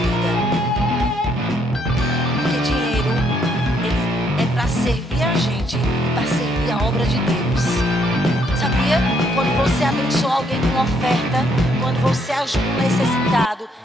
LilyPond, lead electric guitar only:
\new Staff \with { instrumentName = "Lead electric guitar" } { \time 4/4 \key d \lydian \tempo 4 = 125 ais'8 gis'2 r4 g''16 d''16 | g''16 g''16 d''16 g''16 g''16 d''16 g''16 g''16 d''16 g''16 gis''4~ gis''16 r16 | r1 | r2. r8 g''16 d''16 |
g''16 g''16 d''16 g''16 g''16 d''16 g''16 g''16 d''16 g''16 gis''4. | r1 | r2. b'4 | }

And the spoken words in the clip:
vida. Porque dinheiro, ele é para servir a gente e para servir a obra de Deus. Sabia? Quando você abençoa alguém com oferta, quando você ajuda um necessitado,